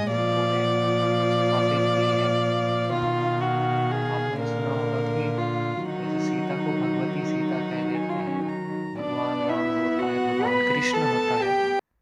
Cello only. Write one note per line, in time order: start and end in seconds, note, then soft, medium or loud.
0.10 2.93 A#2 soft
2.92 4.38 B2 soft
4.38 5.85 A#2 soft
5.88 8.75 D#3 soft
9.01 9.52 D4 medium
9.50 10.00 E4 medium
9.99 10.47 F#4 medium
10.46 10.95 B4 medium
10.93 11.43 A4 medium
11.42 11.79 G4 medium